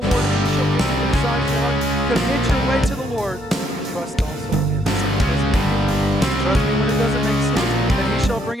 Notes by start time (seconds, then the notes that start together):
Already playing: G2 D3 G3
0.10 G1 G2 D3 G3 D4 A4, kick, crash
0.45 open hi-hat
0.79 C2 C3 G3 C4, snare, open hi-hat
1.12 C#2 C#3 G#3 C#4 G#4 D#5, kick, snare, open hi-hat
1.48 open hi-hat
1.81 open hi-hat
2.15 A#1 A#2 F3 A#3 A4, snare, open hi-hat
2.49 C2 C3 G3 C4, kick, open hi-hat
2.83 muted overdriven electric guitar stroke, muted picked electric bass stroke, muted distorted electric guitar stroke, kick, open hi-hat
3.18 open hi-hat
3.51 snare, open hi-hat
3.85 open hi-hat
4.19 kick, open hi-hat
4.52 G1 G2 D3, open hi-hat
4.85 G1 G2 D3 G3 G4, snare, open hi-hat
5.20 C#2 C#3 G#3 C#4, kick, open hi-hat
5.53 G1 G2 D3 G3, kick, open hi-hat
5.88 open hi-hat
6.21 C2 C3 G3 C4, snare, open hi-hat
6.54 C#2 C#3 G#3 C#4 G#4 D#5, kick, open hi-hat
6.89 open hi-hat
7.23 open hi-hat
7.56 A#1 A#2 F3 G3 A#3 D4 A4, snare, open hi-hat
7.89 C2 C3 G3 C4, kick, open hi-hat
8.23 muted distorted electric guitar stroke, muted picked electric bass stroke, muted overdriven electric guitar stroke, kick, open hi-hat